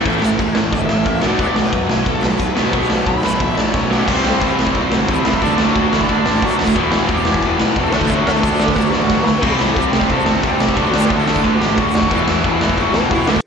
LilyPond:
<<
  \new Staff \with { instrumentName = "Lead electric guitar" } { \time 4/4 \key b \minor \tempo 4 = 179 r2 e''4 e''8 d''8~ | d''8 b'4. a'8 b'4.~ | b'8 r8 b''4 e''8 d''8 <cis' b' cis''>8 <cis' g' cis''>8 | \key d \mixolydian <c' c''>4 <e e'>4 <fis fis'>4 <e e'>4 |
<d' d''>8 <fis fis'>4 <e e'>8 <d' d''>8 <d' d''>8 <fis fis'>4 | <e e'>4 <g g'>4 <b b'>4 <a a'>4 | <fis fis'>8 <a a'>4 <g g'>8 <fis fis'>8 <fis fis'>8 <fis fis'>4 | <e e'>4 <g g'>4 <a a'>8 <a a'>8 <g g'>4 |
<fis fis'>8 <g g'>8 <a a'>8 <a a'>8 <b b'>8 <g g'>8 <fis fis'>8 <fis fis'>8 | <e e'>4 <e e'>4 <fis fis'>4 <e e'>8 <d' d''>8 | }
  \new Staff \with { instrumentName = "Overdriven electric guitar" } { \clef bass \time 4/4 \key b \minor <a, e a>8 <a, e>8 <a, e>8 <a, e>8 <a, e>8 <a, e>8 <a, e>8 <b, fis b>8 | <b, fis b>8 <b, fis>8 <b, fis>8 <b, fis>8 <b, fis>8 <b, fis>8 <b, fis>8 <b, fis b>8 | <b, fis b>8 <b, fis>8 <b, fis>8 <b, fis>8 <b, fis>8 <b, fis>8 <b, fis>8 <b, fis b>8 | \key d \mixolydian <c g c'>1 |
<d a d'>1 | <e, b, e>2.~ <e, b, e>8 <d a d'>8~ | <d a d'>2.~ <d a d'>8 r8 | <c g c'>1 |
<d a d'>1 | <e, b, e>2.~ <e, b, e>8 <d a d'>8 | }
  \new Staff \with { instrumentName = "Overdriven electric guitar" } { \clef bass \time 4/4 \key b \minor <a, e a>2.~ <a, e a>8 <b, fis b>8~ | <b, fis b>2.~ <b, fis b>8 <b, fis b>8~ | <b, fis b>2.~ <b, fis b>8 r8 | \key d \mixolydian <c g c'>4. <c g c'>4. <c g c'>4 |
<d a d'>4. <d a d'>4. <d a d'>4 | <e, b, e>4. <e, b, e>4. <e, b, e>8 <d a d'>8~ | <d a d'>4 <d a d'>4. <d a d'>4 r8 | <c g c'>4. <c g c'>4. <c g c'>4 |
<d a d'>4. <d a d'>4. <d a d'>4 | <e, b, e>4. <e, b, e>4. <e, b, e>8 <d a d'>8 | }
  \new Staff \with { instrumentName = "Picked electric bass" } { \clef bass \time 4/4 \key b \minor a,,8 a,,8 a,,8 a,,8 g,,8 a,,8 a,,8 b,,8 | b,,4 fis,8 b,,8 b,,8 b,,8 b,,8 b,,8 | b,,8 b,,8 b,,8 b,,8 a,,8 b,,8 b,,4 | \key d \mixolydian c,8 c,8 c,8 c8 c,8 g,,8 c,8 c,8 |
d,8 d,8 d,8 d8 d,8 a,,8 d,8 d,8 | e,,8 e,,8 e,,8 e,8 e,,8 b,,8 e,,8 d,8 | d,8 d,8 d,8 d8 d,8 a,,8 d,8 d,8 | c,8 c,8 c,8 c8 c,8 g,,8 c,8 c,8 |
d,8 d,8 d,8 d8 d,8 a,,8 d,8 dis,8 | e,,8 e,,8 e,,8 e,8 e,,8 b,,8 e,,8 d,8 | }
  \new DrumStaff \with { instrumentName = "Drums" } \drummode { \time 4/4 <bd cymr>8 sn8 <bd cymr>8 sn8 <bd cymr>8 sn8 <bd cymr>8 sn8 | <bd cymr>8 sn8 <bd cymr>8 sn8 <bd cymr>8 sn8 <bd cymr>8 sn8 | <bd cymr>8 sn8 <bd cymr>8 sn8 <bd cymr>8 sn8 <bd sn>8 sn8 | <cymc bd>8 sn8 <cymc bd>8 sn16 bd16 <cymc bd>8 sn8 <cymc bd>8 sn16 bd16 |
<cymc bd>8 sn8 <cymc bd>8 sn16 bd16 <cymc bd>8 sn8 <cymc bd>8 sn16 bd16 | <cymc bd>8 sn8 <cymc bd>8 sn16 bd16 <cymc bd>8 sn8 <cymc bd>8 sn16 bd16 | <cymc bd>8 sn8 <cymc bd>8 sn16 bd16 <bd sn>8 sn8 <bd sn>8 sn8 | <cymc bd>8 sn8 <cymc bd>8 sn16 bd16 <cymc bd>8 sn8 <cymc bd>8 sn16 bd16 |
<cymc bd>8 sn8 <cymc bd>8 sn16 bd16 <cymc bd>8 sn8 <cymc bd>8 sn16 bd16 | <cymc bd>8 sn8 <cymc bd>8 sn16 bd16 <cymc bd>8 sn8 <cymc bd>8 sn16 bd16 | }
>>